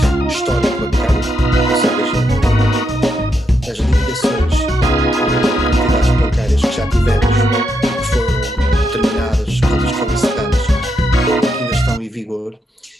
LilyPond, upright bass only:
\new Staff \with { instrumentName = "Upright bass" } { \clef bass \time 4/4 \key cis \mixolydian \tempo 4 = 100 cis,8 r16 b,,16 r16 cis,16 r16 cis,16 r16 b,,8 r8. b,,16 fis,,16 | gis,,8 r16 b,,16 r16 gis,,16 r16 b,,16 r16 cis,8 r8 dis,16 r16 b,,16 | cis,8 r16 b,,16 r16 cis,16 r16 cis,16 b,,16 r16 b,,16 cis,16 r16 fis,,16 eis,,16 fis,,16 | gis,,8 r16 b,,16 r16 gis,,16 r16 b,,16 r16 cis,8 r8 dis,16 r16 b,,16 |
cis,8 r16 b,,16 r16 cis,16 r16 cis,16 r16 b,,8 r8. b,,16 fis,,16 | }